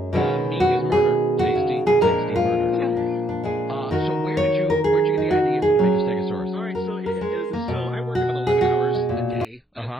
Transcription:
Already playing: F#2 F#3 G#3
0.13 B2 D#3 G#3 C#4 F#4
0.60 F#4
0.92 G#4
1.39 F#4
1.55 C#3
1.86 B2 G#4
2.01 A#2 F3 G#3 D4 A#4
2.36 F4
2.97 D4
3.29 D4
3.43 G#3 D4 G#4
3.91 D#3 D#4 F#4 A#4
4.37 C#5
4.70 A#4
4.84 G#4
5.18 D#4
5.31 F#4
5.62 G#4
5.79 F#3 C#4
6.75 A#4
7.06 A#4
7.21 G#3
7.53 A#3
7.68 B2
8.15 F#4
8.47 G#4
8.61 F#4
8.95 G#3
9.09 A#2
9.40 G#2 F4

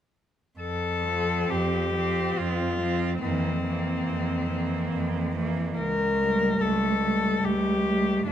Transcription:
0.59 F2 A4
1.04 F3 C4
1.49 F2 G4
1.94 F3 C4
2.37 F2 F4
2.79 F3 C4
3.22 F2 E3 A#3 C4
3.65 E3 A#3
4.08 F2
4.51 E3 A#3
4.93 F2
5.36 E3 A#3
5.77 C#2 A#4
6.20 G3 A3
6.60 C#2 A4
7.03 G3 A3
7.44 C#2 G4
7.86 G3 A3
8.27 D2 F3 A3 D4

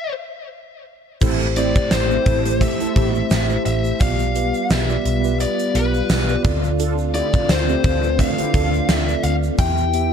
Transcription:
Already playing: E5
1.21 A1 A3 C4 E4 G4 A4 C5, kick, crash, shaker
1.41 shaker
1.56 A3 C4 E4 G4 C5 D5, closed hi-hat, shaker
1.76 kick, shaker
1.91 A1 C5, snare, closed hi-hat, tambourine, shaker
2.10 A3 C4 E4 G4 C5, shaker
2.26 A1 C4 E4 A4, kick, closed hi-hat
2.45 A3 E4 G4 C5, closed hi-hat, shaker
2.61 E5, kick, closed hi-hat, shaker
2.80 C4 E4 A4, closed hi-hat, shaker
2.95 A1 A3 C4 E4 G4 C5, kick, closed hi-hat
3.15 shaker
3.30 A1, snare, closed hi-hat, tambourine, shaker
3.49 A3 E4 G4 C5, shaker
3.65 A1 E5, closed hi-hat
3.84 shaker
4.00 B1 G3 B3 F4 G4 D5 F5, kick, closed hi-hat, shaker
4.19 shaker
4.35 B3 F4 G4 B4, closed hi-hat, shaker
4.54 shaker
4.70 B1 E5, snare, closed hi-hat, tambourine, shaker
4.89 B3 F4 G4 D5, shaker
5.05 B1, closed hi-hat
5.24 B3 F4 G4 B4, shaker
5.40 D5, closed hi-hat, shaker
5.59 closed hi-hat, shaker
5.74 B1 B3 F4 G4 B4 D5, closed hi-hat
5.94 shaker
6.09 B1, snare, closed hi-hat, tambourine, shaker
6.28 B3 F4 G4 D5, shaker
6.44 D2 D3 A3 C4 F4 A4 D5, kick, closed hi-hat
6.64 shaker
6.79 D4 F4 A4, closed hi-hat, shaker
6.98 shaker
7.14 C4 E4 F4 G4 A4 D5 F5, closed hi-hat, shaker
7.33 kick, shaker
7.49 D2 C5, snare, closed hi-hat, tambourine, shaker
7.69 C4 E4 F4 G4 A4 D5, shaker
7.84 D2 C4 D4 F4, kick, closed hi-hat
8.03 C4 F4 A4 B4, shaker
8.19 F5, kick, closed hi-hat, shaker
8.38 C4 E4 G4, closed hi-hat, shaker
8.54 D2 C4 D4 F4 A4 D5, kick, closed hi-hat
8.73 shaker
8.89 D2 E5, snare, closed hi-hat, tambourine, shaker
9.08 C4 F4 A4 D5, shaker
9.23 D2 F5, closed hi-hat
9.43 shaker
9.58 E2 E3 B3 E4 G4 B4 E5 G5, kick, closed hi-hat, shaker
9.77 shaker
9.93 B3 E4 G4 E5, closed hi-hat, shaker

